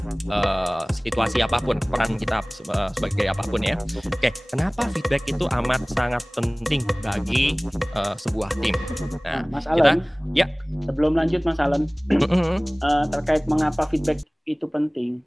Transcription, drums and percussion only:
0.11 closed hi-hat soft
0.20 closed hi-hat loud
0.43 kick loud
0.43 cross-stick loud
0.66 closed hi-hat loud
0.80 closed hi-hat medium
0.89 kick loud
0.89 closed hi-hat medium
1.12 cross-stick medium
1.12 closed hi-hat medium
1.26 cross-stick medium
1.26 closed hi-hat medium
1.35 kick loud
1.35 cross-stick loud
1.49 cross-stick soft
1.49 closed hi-hat soft
1.59 closed hi-hat loud
1.82 kick loud
1.82 closed hi-hat medium
1.82 shaker soft
1.96 cross-stick medium
1.96 closed hi-hat soft
1.96 shaker soft
2.05 closed hi-hat loud
2.05 shaker medium
2.19 shaker soft
2.28 kick loud
2.28 cross-stick loud
2.28 shaker soft
2.42 shaker soft
2.51 closed hi-hat loud
2.51 shaker medium
2.65 closed hi-hat medium
2.65 shaker soft
2.74 kick loud
2.74 closed hi-hat medium
2.74 shaker soft
2.88 shaker soft
2.97 cross-stick medium
2.97 closed hi-hat loud
2.97 shaker medium
3.11 closed hi-hat medium
3.11 shaker soft
3.20 kick loud
3.20 cross-stick loud
3.20 shaker soft
3.34 closed hi-hat medium
3.34 shaker soft
3.43 closed hi-hat loud
3.43 shaker medium
3.57 shaker soft
3.66 kick loud
3.66 closed hi-hat medium
3.66 shaker soft
3.80 closed hi-hat soft
3.80 shaker soft
3.89 closed hi-hat loud
3.89 shaker medium
4.03 shaker soft
4.12 kick loud
4.12 cross-stick loud
4.12 shaker soft
4.26 shaker soft
4.35 closed hi-hat loud
4.35 shaker medium
4.49 closed hi-hat medium
4.49 shaker soft
4.58 kick loud
4.58 closed hi-hat medium
4.58 shaker soft
4.72 shaker soft
4.81 cross-stick medium
4.81 closed hi-hat loud
4.81 shaker medium
4.95 cross-stick medium
4.95 closed hi-hat medium
4.95 shaker soft
5.05 kick loud
5.05 cross-stick loud
5.05 shaker soft
5.19 closed hi-hat medium
5.19 shaker soft
5.28 closed hi-hat loud
5.28 shaker medium
5.42 shaker soft
5.51 kick loud
5.51 closed hi-hat medium
5.51 shaker soft
5.65 cross-stick medium
5.65 closed hi-hat soft
5.65 shaker soft
5.74 closed hi-hat loud
5.74 shaker medium
5.88 shaker soft
5.97 kick loud
5.97 cross-stick loud
5.97 shaker soft
6.11 shaker soft
6.20 closed hi-hat loud
6.20 shaker medium
6.34 closed hi-hat medium
6.34 shaker soft
6.43 kick loud
6.43 closed hi-hat medium
6.43 shaker soft
6.57 shaker soft
6.66 cross-stick medium
6.66 closed hi-hat loud
6.66 shaker medium
6.80 closed hi-hat medium
6.80 shaker soft
6.89 kick loud
6.89 cross-stick loud
6.89 shaker soft
7.03 closed hi-hat medium
7.03 shaker soft
7.12 closed hi-hat loud
7.12 shaker medium
7.26 shaker soft
7.35 kick loud
7.35 closed hi-hat medium
7.35 shaker soft
7.49 closed hi-hat soft
7.49 shaker soft
7.58 closed hi-hat loud
7.58 shaker medium
7.72 shaker soft
7.81 kick loud
7.81 cross-stick loud
7.81 shaker soft
7.95 shaker soft
8.05 cross-stick soft
8.05 closed hi-hat loud
8.05 shaker medium
8.18 closed hi-hat medium
8.18 shaker soft
8.28 kick loud
8.28 closed hi-hat medium
8.28 shaker soft
8.41 closed hi-hat medium
8.41 shaker soft
8.51 cross-stick medium
8.51 closed hi-hat loud
8.51 shaker medium
8.65 cross-stick medium
8.65 closed hi-hat medium
8.65 shaker soft
8.74 kick loud
8.74 cross-stick loud
8.74 shaker soft
8.88 closed hi-hat medium
8.88 shaker soft
8.97 closed hi-hat loud
8.97 shaker medium
9.11 shaker soft
9.20 shaker soft
9.34 shaker soft
9.43 shaker medium
9.57 shaker soft
9.66 shaker soft
9.80 shaker soft
9.89 shaker medium
10.03 shaker soft
10.12 shaker soft
10.26 shaker soft
10.35 shaker medium
10.49 shaker soft
10.59 shaker soft
10.72 shaker soft
10.82 shaker medium
10.95 shaker soft
11.05 shaker soft
11.19 shaker soft
11.28 shaker medium
11.42 shaker soft
11.51 shaker soft
11.65 shaker soft
11.74 shaker medium
11.88 shaker soft
11.97 shaker soft
12.11 shaker soft
12.20 shaker medium
12.34 shaker soft
12.43 shaker soft
12.57 shaker soft
12.66 shaker medium
12.80 shaker soft
12.89 shaker soft
13.03 shaker soft
13.13 shaker medium
13.26 shaker soft
13.36 shaker soft
13.49 shaker soft
13.58 shaker medium
13.72 shaker soft
13.82 shaker soft
13.95 shaker soft
14.05 shaker medium
14.18 shaker soft

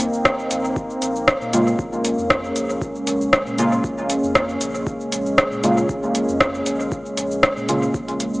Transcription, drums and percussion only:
0.00 closed hi-hat medium
0.00 shaker medium
0.14 shaker soft
0.25 kick loud
0.25 cross-stick medium
0.25 shaker soft
0.39 shaker soft
0.51 closed hi-hat medium
0.51 shaker medium
0.65 shaker soft
0.77 kick loud
0.77 shaker soft
0.90 shaker soft
1.02 closed hi-hat medium
1.02 shaker medium
1.16 shaker soft
1.28 kick loud
1.28 cross-stick medium
1.28 shaker soft
1.42 shaker soft
1.53 closed hi-hat medium
1.53 shaker medium
1.67 shaker soft
1.79 kick loud
1.79 shaker soft
1.93 shaker soft
2.05 closed hi-hat medium
2.05 shaker medium
2.19 shaker soft
2.30 kick loud
2.30 cross-stick medium
2.30 shaker soft
2.44 shaker soft
2.56 closed hi-hat medium
2.56 shaker medium
2.70 shaker soft
2.82 kick loud
2.82 shaker soft
2.95 shaker soft
3.07 closed hi-hat medium
3.07 shaker medium
3.21 shaker soft
3.33 kick loud
3.33 cross-stick medium
3.33 shaker soft
3.47 shaker soft
3.58 closed hi-hat medium
3.58 shaker medium
3.72 shaker soft
3.84 kick loud
3.84 shaker soft
3.98 shaker soft
4.10 closed hi-hat medium
4.10 shaker medium
4.24 shaker soft
4.35 kick loud
4.35 cross-stick medium
4.35 shaker soft
4.49 shaker soft
4.61 closed hi-hat medium
4.61 shaker medium
4.75 shaker soft
4.87 kick loud
4.87 shaker soft
5.01 shaker soft
5.12 closed hi-hat medium
5.12 shaker medium
5.26 shaker soft
5.38 kick loud
5.38 cross-stick medium
5.38 shaker soft
5.52 shaker soft
5.64 closed hi-hat medium
5.64 shaker medium
5.78 shaker soft
5.89 kick loud
5.89 shaker soft
6.03 shaker soft
6.15 closed hi-hat medium
6.15 shaker medium
6.29 shaker soft
6.41 kick loud
6.41 cross-stick medium
6.41 shaker soft
6.54 shaker soft
6.66 closed hi-hat medium
6.66 shaker medium
6.80 shaker soft
6.92 kick loud
6.92 shaker soft
7.06 shaker soft
7.17 closed hi-hat medium
7.17 shaker medium
7.31 shaker soft
7.43 kick loud
7.43 cross-stick medium
7.43 shaker soft
7.57 shaker soft
7.69 closed hi-hat medium
7.69 shaker medium
7.83 shaker soft
7.94 kick loud
7.94 shaker soft
8.08 closed hi-hat soft
8.08 shaker soft
8.20 closed hi-hat medium
8.20 shaker medium
8.34 shaker soft

